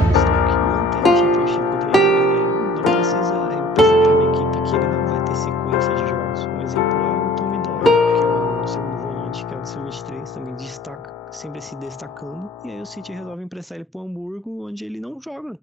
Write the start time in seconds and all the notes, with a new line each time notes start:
Already playing: A1 F3 D#4 A4
0.14 A#1 A#2 F3 D4 A#4
1.03 F3 D4 F4 G4
1.93 F3 D4 G4 A#4
2.83 F3 D4 F4 A#4
3.77 F1 F2 G3 F4 A4
4.73 G3 F4 C5
5.72 G3 F4 C5
6.76 G3 F4 A4
7.81 A#1 F3 D4
7.86 A#4